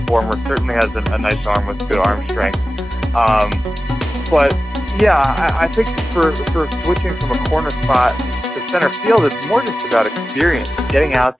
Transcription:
0.00 11.24 B3 medium
0.00 11.24 F#4 medium
0.00 11.24 D5 medium
0.00 11.24 B5 medium
0.08 kick loud
0.21 0.53 B1 medium
0.21 0.25 F#3 loud
0.32 open hi-hat medium
0.32 high conga medium
0.45 0.50 C#4 medium
0.57 0.91 B1 loud
0.57 kick loud
0.70 0.77 B3 medium
0.81 open hi-hat medium
0.81 high conga soft
0.95 1.27 B1 loud
1.06 1.11 F#3 loud
1.06 kick loud
1.19 high conga medium
1.31 1.64 F#1 medium
1.31 1.36 C#4 medium
1.31 mid tom medium
1.31 open hi-hat medium
1.44 open hi-hat soft
1.55 1.63 B3 medium
1.55 kick loud
1.68 2.01 F#1 medium
1.68 high conga soft
1.80 1.85 B3 medium
1.80 open hi-hat medium
1.93 1.97 A3 medium
1.93 open hi-hat soft
2.04 2.10 C#4 medium
2.04 kick loud
2.04 high conga medium
2.17 2.50 B1 medium
2.17 2.20 C#4 medium
2.29 2.34 F#4 loud
2.29 open hi-hat medium
2.42 2.45 B3 loud
2.54 2.87 B1 loud
2.54 kick loud
2.54 shaker soft
2.67 high conga soft
2.78 2.83 F#3 loud
2.78 open hi-hat medium
2.78 shaker soft
2.91 3.24 B1 medium
2.91 shaker soft
3.03 3.08 C#4 medium
3.03 kick loud
3.03 high conga medium
3.03 shaker soft
3.27 3.61 F#1 medium
3.27 3.35 B3 medium
3.27 mid tom medium
3.27 open hi-hat medium
3.40 open hi-hat soft
3.40 shaker soft
3.52 kick loud
3.52 high conga soft
3.52 shaker medium
3.65 3.98 F#1 medium
3.65 3.70 F#3 loud
3.77 open hi-hat medium
3.77 shaker soft
3.90 3.94 C#4 medium
3.90 mid tom medium
3.90 open hi-hat soft
3.90 high conga medium
3.90 shaker soft
4.01 kick loud
4.01 snare loud
4.01 shaker medium
4.14 4.47 B1 medium
4.14 4.21 B3 medium
4.14 shaker soft
4.26 open hi-hat medium
4.39 high conga soft
4.39 shaker soft
4.50 4.84 B1 loud
4.50 4.55 F#3 loud
4.50 kick loud
4.50 shaker medium
4.75 4.80 C#4 medium
4.75 open hi-hat medium
4.75 high conga medium
4.75 shaker soft
4.88 5.21 B1 loud
4.88 shaker soft
5.00 5.07 B3 medium
5.00 kick loud
5.00 shaker medium
5.24 5.58 F#1 medium
5.24 mid tom medium
5.24 open hi-hat medium
5.24 high conga soft
5.37 5.42 F#3 loud
5.37 open hi-hat soft
5.37 shaker soft
5.49 kick loud
5.49 shaker soft
5.62 5.94 F#1 medium
5.62 5.66 C#4 medium
5.62 high conga medium
5.73 open hi-hat medium
5.73 shaker soft
5.86 5.93 B3 medium
5.86 open hi-hat soft
5.86 shaker soft
5.98 kick loud
5.98 snare loud
5.98 shaker medium
6.11 6.44 B1 medium
6.11 high conga soft
6.11 shaker soft
6.22 6.28 F#3 loud
6.22 open hi-hat medium
6.36 shaker soft
6.47 6.81 B1 loud
6.47 6.52 C#4 medium
6.47 kick loud
6.47 high conga medium
6.47 shaker medium
6.72 6.79 B3 medium
6.72 open hi-hat medium
6.72 shaker soft
6.85 7.17 B1 medium
6.85 shaker soft
6.96 kick loud
6.96 high conga soft
6.96 shaker medium
7.09 7.14 F#3 loud
7.21 7.55 F#1 medium
7.21 mid tom medium
7.21 open hi-hat medium
7.34 7.38 C#4 medium
7.34 open hi-hat soft
7.34 high conga medium
7.34 shaker soft
7.45 kick loud
7.45 shaker medium
7.59 7.91 F#1 medium
7.59 7.65 B3 medium
7.70 open hi-hat medium
7.70 shaker soft
7.83 mid tom medium
7.83 open hi-hat soft
7.83 high conga soft
7.83 shaker soft
7.95 8.00 F#3 loud
7.95 kick loud
7.95 snare loud
7.95 shaker medium
8.08 8.40 B1 medium
8.08 shaker soft
8.19 8.24 C#4 medium
8.19 open hi-hat medium
8.19 high conga medium
8.32 shaker soft
8.44 8.51 B3 medium
8.44 shaker medium
8.68 open hi-hat medium
8.68 high conga soft
8.68 shaker soft
8.81 8.86 F#3 loud
8.81 shaker soft
8.93 shaker medium
9.06 9.11 C#4 medium
9.06 high conga medium
9.18 mid tom medium
9.18 open hi-hat medium
9.31 9.37 B3 medium
9.31 open hi-hat soft
9.31 shaker soft
9.42 shaker medium
9.55 high conga soft
9.67 9.72 B3 medium
9.67 open hi-hat medium
9.67 shaker soft
9.80 open hi-hat soft
9.80 shaker soft
9.91 9.96 D4 medium
9.91 snare loud
9.91 high conga medium
9.91 shaker medium
10.04 shaker soft
10.16 10.24 F#3 loud
10.16 open hi-hat medium
10.29 shaker soft
10.41 10.74 B1 loud
10.41 kick loud
10.41 cross-stick medium
10.41 crash loud
10.41 shaker medium
10.54 10.60 B3 medium
10.54 high conga medium
10.65 open hi-hat medium
10.65 shaker soft
10.78 11.11 B1 medium
10.78 10.81 B3 loud
10.78 cross-stick soft
10.78 shaker soft
10.90 kick loud
10.90 shaker medium
11.03 11.07 F#4 medium
11.14 11.24 F#1 medium
11.14 cross-stick medium
11.14 mid tom loud
11.14 open hi-hat medium

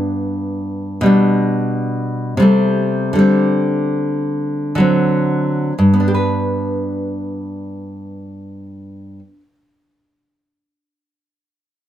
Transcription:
0.00 1.01 G2 medium
0.00 1.02 B3 medium
0.00 1.03 D4 medium
1.01 2.37 B2 medium
1.01 2.39 G3 medium
1.06 2.41 D4 medium
2.37 3.13 C3 medium
2.37 3.13 G3 medium
2.42 3.15 A3 soft
3.13 4.74 D3 medium
3.13 4.78 G3 soft
3.19 4.79 C4 medium
4.75 5.72 D3 medium
4.75 5.73 F#3 soft
4.80 5.74 C4 soft
5.79 9.19 G2 soft
5.93 9.34 B3 soft
6.00 9.40 D4 soft
6.08 6.14 G4 soft
6.14 9.55 B4 soft

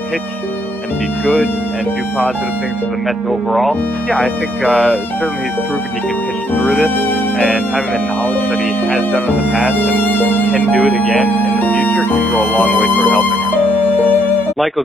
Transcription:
0.00 0.86 D#2 soft
0.00 0.87 G3 soft
0.00 0.87 A#3 soft
0.00 0.92 A#3 soft
0.00 0.92 A#4 soft
0.00 0.91 D#5 medium
0.00 0.23 G5 soft
0.43 0.90 G4 soft
0.89 3.70 D2 soft
0.89 2.31 G#3 soft
0.89 2.31 A#3 soft
0.89 1.85 F5 medium
1.38 2.15 A#3 soft
1.86 2.62 A#4 soft
1.86 2.33 G5 medium
2.33 3.71 G#3 soft
2.33 3.71 A#3 soft
2.33 2.80 F5 medium
2.33 3.09 G#5 soft
2.82 3.56 A#4 soft
3.29 3.74 G#4 soft
3.72 6.45 D#2 soft
3.72 5.08 G3 soft
3.72 5.08 A#3 soft
3.72 4.66 D#5 medium
4.20 4.93 A#3 soft
4.64 5.39 A#4 soft
4.64 5.11 F5 medium
5.10 6.47 G3 soft
5.10 6.46 A#3 soft
5.10 6.03 G5 medium
5.10 5.84 G5 soft
5.57 6.31 A#4 soft
6.01 6.50 G4 soft
6.01 6.49 A#5 medium
6.49 9.23 D#2 medium
6.49 7.84 G#3 medium
6.49 7.85 C4 medium
6.49 7.42 G5 medium
6.96 7.69 G#3 soft
7.41 8.16 C5 soft
7.41 7.89 F5 medium
7.87 9.24 G#3 medium
7.87 9.25 C4 medium
7.87 9.29 D#5 medium
7.87 8.63 F5 soft
8.35 9.10 C5 soft
8.82 9.28 F4 soft
9.27 12.06 D2 medium
9.27 12.12 G#3 medium
9.27 14.53 A#3 medium
9.27 10.68 F5 loud
9.75 10.50 G#3 soft
10.20 10.96 A#4 medium
10.68 11.43 F5 medium
10.68 11.63 G#5 medium
11.15 11.90 A#4 soft
11.61 12.10 F4 medium
11.61 12.09 A#5 medium
12.09 14.53 D#2 medium
12.09 14.53 G3 medium
12.09 13.54 C6 loud
12.58 13.33 G3 medium
13.06 13.80 A#4 medium
13.52 14.53 D5 loud
13.52 14.27 D#5 medium
13.99 14.53 A#4 soft
14.46 14.53 D#4 medium

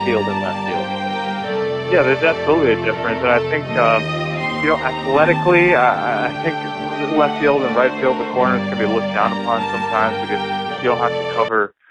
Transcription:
0.00 0.61 G1 soft
0.00 0.60 G2 soft
0.00 0.29 A#3 soft
0.00 0.30 G4 soft
0.00 0.66 D5 soft
0.00 0.30 A#5 medium
0.30 1.06 A#3 soft
0.30 1.06 G4 soft
0.30 0.69 A5 medium
0.69 1.37 G1 soft
0.69 1.37 G2 soft
0.69 1.08 C5 soft
0.69 1.45 G5 medium
1.07 1.44 A#3 soft
1.07 1.45 G4 soft
1.07 1.45 A#4 soft
1.44 2.10 F1 soft
1.44 2.09 F2 medium
1.44 1.80 A3 soft
1.44 2.18 A4 medium
1.44 1.80 A4 soft
1.44 3.28 D5 medium
1.81 2.53 A3 soft
1.81 2.53 A4 soft
2.17 2.84 F1 medium
2.17 2.84 F2 medium
2.17 2.54 G4 medium
2.54 3.27 A3 soft
2.54 2.92 F4 soft
2.54 3.26 A4 soft
2.92 3.58 F1 medium
2.92 3.57 F2 medium
2.92 3.29 A#4 medium
3.27 3.65 A3 soft
3.27 3.65 A4 soft
3.27 3.64 A4 soft
3.64 4.30 D#2 medium
3.64 4.31 D#2 medium
3.64 4.02 G4 medium
3.64 4.34 D#5 medium
4.03 4.75 C4 soft
4.03 4.40 F4 soft
4.03 4.75 G4 soft
4.39 5.06 D#2 soft
4.39 5.16 D#4 soft
4.39 4.77 C6 medium
4.76 5.51 C4 soft
4.76 5.51 G4 soft
4.76 5.14 A#5 medium
5.14 5.83 D#2 soft
5.14 5.94 C4 soft
5.14 5.93 A5 medium
5.52 5.92 C4 soft
5.52 5.91 G4 soft
5.92 6.65 D2 soft
5.92 6.31 A3 soft
5.92 7.94 D4 soft
5.92 6.32 G4 soft
5.92 6.92 G5 medium
6.32 7.13 A3 soft
6.32 7.13 G4 soft
6.74 7.46 D2 soft
6.74 7.47 D2 soft
6.95 7.15 D#5 soft
7.14 7.54 A3 soft
7.14 7.55 G4 soft
7.14 7.35 F#5 soft
7.36 7.56 D#5 soft
7.54 8.29 D2 soft
7.54 7.94 A3 soft
7.54 7.94 F#4 soft
7.54 7.77 D5 soft
7.80 7.99 C5 soft
7.95 8.37 A3 soft
7.95 8.37 F#4 soft
8.01 8.20 A#4 soft
8.20 8.40 C5 soft
8.37 9.09 G1 soft
8.37 9.09 G2 soft
8.37 8.76 A#3 soft
8.37 8.75 G4 soft
8.37 9.18 D5 medium
8.77 9.55 A#3 soft
8.77 9.55 G4 soft
9.17 9.86 G1 soft
9.17 9.86 G2 soft
9.17 10.65 A#4 soft
9.17 9.58 A#5 medium
9.56 10.30 A#3 soft
9.56 10.30 G4 soft
9.56 9.95 A5 medium
9.95 10.60 G1 soft
9.95 10.60 G2 soft
9.95 10.70 G5 medium
10.32 10.68 A#3 soft
10.32 10.69 G4 soft
10.69 11.34 F1 soft
10.69 11.34 F2 soft
10.69 11.43 A4 soft
10.69 11.49 D5 medium
11.07 11.49 A3 soft
11.07 11.49 A4 soft
11.42 11.49 F1 soft
11.42 11.49 F2 soft
11.42 11.49 A#4 medium

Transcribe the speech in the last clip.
field and left field. Yeah, there's absolutely a difference, and I think um, you know athletically, I, I think left field and right field, the corners can be looked down upon sometimes because you don't have to cover